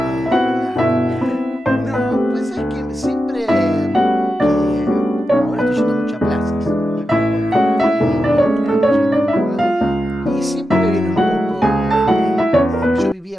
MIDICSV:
0, 0, Header, 1, 2, 480
1, 0, Start_track
1, 0, Key_signature, 3, "major"
1, 0, Tempo, 452148
1, 1765, Time_signature, 4, 2, 24, 8
1, 13927, End_track
2, 0, Start_track
2, 0, Title_t, "Upright piano"
2, 0, Program_c, 0, 0
2, 0, Note_on_c, 0, 36, 59
2, 0, Note_on_c, 0, 64, 73
2, 0, Note_on_c, 0, 76, 92
2, 255, Note_off_c, 0, 76, 0
2, 259, Note_off_c, 0, 64, 0
2, 273, Note_on_c, 0, 76, 63
2, 277, Note_off_c, 0, 36, 0
2, 327, Note_on_c, 0, 59, 48
2, 329, Note_off_c, 0, 76, 0
2, 331, Note_on_c, 0, 60, 46
2, 334, Note_on_c, 0, 64, 52
2, 336, Note_on_c, 0, 66, 67
2, 337, Note_on_c, 0, 78, 91
2, 658, Note_off_c, 0, 59, 0
2, 660, Note_off_c, 0, 60, 0
2, 661, Note_off_c, 0, 64, 0
2, 778, Note_off_c, 0, 66, 0
2, 778, Note_off_c, 0, 78, 0
2, 801, Note_on_c, 0, 47, 60
2, 806, Note_on_c, 0, 31, 60
2, 831, Note_on_c, 0, 76, 85
2, 843, Note_on_c, 0, 64, 67
2, 1218, Note_off_c, 0, 47, 0
2, 1221, Note_off_c, 0, 31, 0
2, 1273, Note_off_c, 0, 64, 0
2, 1283, Note_on_c, 0, 59, 41
2, 1284, Note_on_c, 0, 60, 40
2, 1289, Note_on_c, 0, 64, 48
2, 1615, Note_off_c, 0, 59, 0
2, 1615, Note_off_c, 0, 60, 0
2, 1618, Note_off_c, 0, 64, 0
2, 1734, Note_off_c, 0, 76, 0
2, 1759, Note_on_c, 0, 33, 57
2, 1759, Note_on_c, 0, 72, 79
2, 1775, Note_on_c, 0, 60, 58
2, 1831, Note_off_c, 0, 72, 0
2, 1845, Note_off_c, 0, 60, 0
2, 2055, Note_on_c, 0, 71, 65
2, 2084, Note_on_c, 0, 59, 49
2, 2179, Note_off_c, 0, 33, 0
2, 2238, Note_on_c, 0, 57, 46
2, 2246, Note_on_c, 0, 60, 42
2, 2250, Note_on_c, 0, 67, 48
2, 2574, Note_off_c, 0, 57, 0
2, 2578, Note_off_c, 0, 60, 0
2, 2580, Note_off_c, 0, 67, 0
2, 2728, Note_on_c, 0, 38, 53
2, 2991, Note_off_c, 0, 71, 0
2, 3005, Note_off_c, 0, 59, 0
2, 3149, Note_off_c, 0, 38, 0
2, 3213, Note_on_c, 0, 60, 42
2, 3220, Note_on_c, 0, 62, 36
2, 3222, Note_on_c, 0, 66, 45
2, 3551, Note_off_c, 0, 60, 0
2, 3554, Note_off_c, 0, 62, 0
2, 3555, Note_off_c, 0, 66, 0
2, 3697, Note_on_c, 0, 76, 87
2, 3699, Note_on_c, 0, 64, 66
2, 3702, Note_on_c, 0, 59, 53
2, 3705, Note_on_c, 0, 43, 54
2, 4123, Note_off_c, 0, 59, 0
2, 4125, Note_off_c, 0, 43, 0
2, 4151, Note_off_c, 0, 76, 0
2, 4152, Note_off_c, 0, 64, 0
2, 4184, Note_on_c, 0, 57, 42
2, 4187, Note_on_c, 0, 55, 44
2, 4191, Note_on_c, 0, 66, 65
2, 4191, Note_on_c, 0, 78, 79
2, 4192, Note_on_c, 0, 59, 39
2, 4195, Note_on_c, 0, 61, 43
2, 4520, Note_off_c, 0, 57, 0
2, 4521, Note_off_c, 0, 55, 0
2, 4524, Note_off_c, 0, 59, 0
2, 4525, Note_off_c, 0, 61, 0
2, 4640, Note_off_c, 0, 66, 0
2, 4668, Note_on_c, 0, 74, 74
2, 4675, Note_on_c, 0, 54, 53
2, 4679, Note_on_c, 0, 38, 58
2, 4681, Note_on_c, 0, 62, 60
2, 4688, Note_off_c, 0, 78, 0
2, 5090, Note_off_c, 0, 54, 0
2, 5093, Note_off_c, 0, 38, 0
2, 5161, Note_on_c, 0, 55, 41
2, 5165, Note_on_c, 0, 59, 39
2, 5168, Note_on_c, 0, 57, 41
2, 5168, Note_on_c, 0, 66, 47
2, 5171, Note_on_c, 0, 61, 40
2, 5489, Note_off_c, 0, 55, 0
2, 5490, Note_off_c, 0, 59, 0
2, 5492, Note_off_c, 0, 57, 0
2, 5492, Note_off_c, 0, 66, 0
2, 5494, Note_off_c, 0, 61, 0
2, 5597, Note_off_c, 0, 62, 0
2, 5620, Note_on_c, 0, 73, 75
2, 5643, Note_on_c, 0, 35, 57
2, 5643, Note_on_c, 0, 61, 64
2, 5662, Note_off_c, 0, 74, 0
2, 5692, Note_off_c, 0, 73, 0
2, 5713, Note_off_c, 0, 61, 0
2, 5930, Note_on_c, 0, 71, 73
2, 5958, Note_on_c, 0, 59, 53
2, 6056, Note_off_c, 0, 35, 0
2, 6112, Note_off_c, 0, 59, 0
2, 6121, Note_on_c, 0, 57, 47
2, 6128, Note_on_c, 0, 59, 44
2, 6129, Note_on_c, 0, 62, 52
2, 6447, Note_off_c, 0, 57, 0
2, 6451, Note_off_c, 0, 59, 0
2, 6451, Note_off_c, 0, 62, 0
2, 6594, Note_on_c, 0, 40, 60
2, 6594, Note_on_c, 0, 56, 59
2, 6853, Note_off_c, 0, 71, 0
2, 7006, Note_off_c, 0, 40, 0
2, 7006, Note_off_c, 0, 56, 0
2, 7063, Note_on_c, 0, 52, 42
2, 7068, Note_on_c, 0, 56, 41
2, 7076, Note_on_c, 0, 62, 48
2, 7393, Note_off_c, 0, 52, 0
2, 7395, Note_off_c, 0, 56, 0
2, 7399, Note_off_c, 0, 62, 0
2, 7527, Note_on_c, 0, 76, 90
2, 7546, Note_on_c, 0, 33, 59
2, 7554, Note_on_c, 0, 64, 76
2, 7952, Note_off_c, 0, 33, 0
2, 7973, Note_off_c, 0, 76, 0
2, 7983, Note_on_c, 0, 78, 88
2, 7987, Note_off_c, 0, 64, 0
2, 8008, Note_on_c, 0, 56, 47
2, 8011, Note_on_c, 0, 57, 44
2, 8015, Note_on_c, 0, 66, 73
2, 8017, Note_on_c, 0, 61, 54
2, 8275, Note_on_c, 0, 76, 93
2, 8303, Note_off_c, 0, 66, 0
2, 8317, Note_on_c, 0, 64, 68
2, 8318, Note_off_c, 0, 78, 0
2, 8337, Note_off_c, 0, 56, 0
2, 8338, Note_off_c, 0, 57, 0
2, 8342, Note_off_c, 0, 61, 0
2, 8495, Note_on_c, 0, 28, 64
2, 8497, Note_on_c, 0, 44, 61
2, 8746, Note_on_c, 0, 74, 81
2, 8762, Note_off_c, 0, 64, 0
2, 8790, Note_off_c, 0, 76, 0
2, 8797, Note_on_c, 0, 62, 65
2, 8897, Note_on_c, 0, 73, 76
2, 8903, Note_off_c, 0, 28, 0
2, 8904, Note_off_c, 0, 44, 0
2, 8923, Note_off_c, 0, 74, 0
2, 8951, Note_off_c, 0, 62, 0
2, 8952, Note_on_c, 0, 61, 61
2, 8964, Note_on_c, 0, 56, 47
2, 8971, Note_on_c, 0, 57, 41
2, 9219, Note_on_c, 0, 69, 72
2, 9246, Note_off_c, 0, 61, 0
2, 9251, Note_off_c, 0, 73, 0
2, 9254, Note_off_c, 0, 57, 0
2, 9270, Note_on_c, 0, 57, 51
2, 9291, Note_off_c, 0, 56, 0
2, 9372, Note_on_c, 0, 73, 84
2, 9417, Note_off_c, 0, 69, 0
2, 9425, Note_off_c, 0, 57, 0
2, 9426, Note_on_c, 0, 61, 68
2, 9448, Note_on_c, 0, 44, 57
2, 9683, Note_on_c, 0, 74, 74
2, 9694, Note_off_c, 0, 73, 0
2, 9723, Note_off_c, 0, 61, 0
2, 9730, Note_on_c, 0, 62, 54
2, 9851, Note_on_c, 0, 76, 73
2, 9857, Note_off_c, 0, 44, 0
2, 9869, Note_off_c, 0, 74, 0
2, 9894, Note_off_c, 0, 62, 0
2, 9906, Note_on_c, 0, 64, 55
2, 9926, Note_on_c, 0, 54, 48
2, 9929, Note_off_c, 0, 76, 0
2, 9933, Note_on_c, 0, 56, 42
2, 9939, Note_on_c, 0, 59, 48
2, 9977, Note_off_c, 0, 64, 0
2, 10175, Note_on_c, 0, 77, 85
2, 10219, Note_on_c, 0, 65, 54
2, 10251, Note_off_c, 0, 54, 0
2, 10254, Note_off_c, 0, 56, 0
2, 10258, Note_off_c, 0, 59, 0
2, 10414, Note_on_c, 0, 37, 54
2, 10812, Note_off_c, 0, 77, 0
2, 10826, Note_off_c, 0, 37, 0
2, 10834, Note_off_c, 0, 65, 0
2, 10885, Note_on_c, 0, 53, 39
2, 10888, Note_on_c, 0, 59, 36
2, 10891, Note_on_c, 0, 61, 45
2, 11220, Note_off_c, 0, 53, 0
2, 11222, Note_off_c, 0, 59, 0
2, 11223, Note_off_c, 0, 61, 0
2, 11361, Note_on_c, 0, 54, 59
2, 11364, Note_on_c, 0, 42, 63
2, 11364, Note_on_c, 0, 76, 86
2, 11378, Note_on_c, 0, 64, 70
2, 11785, Note_off_c, 0, 54, 0
2, 11787, Note_off_c, 0, 42, 0
2, 11818, Note_off_c, 0, 76, 0
2, 11826, Note_off_c, 0, 64, 0
2, 11843, Note_on_c, 0, 54, 50
2, 11845, Note_on_c, 0, 56, 43
2, 11852, Note_on_c, 0, 64, 50
2, 11854, Note_on_c, 0, 57, 45
2, 11861, Note_on_c, 0, 78, 80
2, 11872, Note_on_c, 0, 66, 65
2, 12183, Note_off_c, 0, 54, 0
2, 12184, Note_off_c, 0, 56, 0
2, 12188, Note_off_c, 0, 57, 0
2, 12188, Note_off_c, 0, 64, 0
2, 12309, Note_off_c, 0, 78, 0
2, 12315, Note_off_c, 0, 66, 0
2, 12332, Note_on_c, 0, 80, 85
2, 12337, Note_on_c, 0, 37, 64
2, 12348, Note_on_c, 0, 68, 63
2, 12629, Note_off_c, 0, 80, 0
2, 12638, Note_off_c, 0, 68, 0
2, 12639, Note_on_c, 0, 81, 87
2, 12660, Note_on_c, 0, 69, 68
2, 12756, Note_off_c, 0, 37, 0
2, 12802, Note_off_c, 0, 81, 0
2, 12811, Note_on_c, 0, 54, 47
2, 12813, Note_off_c, 0, 69, 0
2, 12819, Note_on_c, 0, 56, 40
2, 12819, Note_on_c, 0, 78, 87
2, 12820, Note_on_c, 0, 57, 44
2, 12828, Note_on_c, 0, 64, 51
2, 12839, Note_on_c, 0, 66, 64
2, 13125, Note_off_c, 0, 66, 0
2, 13143, Note_off_c, 0, 64, 0
2, 13144, Note_on_c, 0, 76, 84
2, 13146, Note_off_c, 0, 78, 0
2, 13149, Note_off_c, 0, 54, 0
2, 13153, Note_off_c, 0, 56, 0
2, 13153, Note_off_c, 0, 57, 0
2, 13159, Note_on_c, 0, 64, 63
2, 13299, Note_on_c, 0, 40, 65
2, 13304, Note_off_c, 0, 64, 0
2, 13310, Note_on_c, 0, 73, 89
2, 13312, Note_off_c, 0, 76, 0
2, 13333, Note_on_c, 0, 61, 69
2, 13363, Note_off_c, 0, 73, 0
2, 13386, Note_off_c, 0, 61, 0
2, 13515, Note_on_c, 0, 70, 52
2, 13613, Note_on_c, 0, 71, 72
2, 13615, Note_off_c, 0, 70, 0
2, 13633, Note_on_c, 0, 59, 56
2, 13717, Note_off_c, 0, 40, 0
2, 13774, Note_on_c, 0, 55, 52
2, 13779, Note_on_c, 0, 62, 47
2, 13782, Note_on_c, 0, 64, 55
2, 13927, Note_off_c, 0, 55, 0
2, 13927, Note_off_c, 0, 59, 0
2, 13927, Note_off_c, 0, 62, 0
2, 13927, Note_off_c, 0, 64, 0
2, 13927, Note_off_c, 0, 71, 0
2, 13927, End_track
0, 0, End_of_file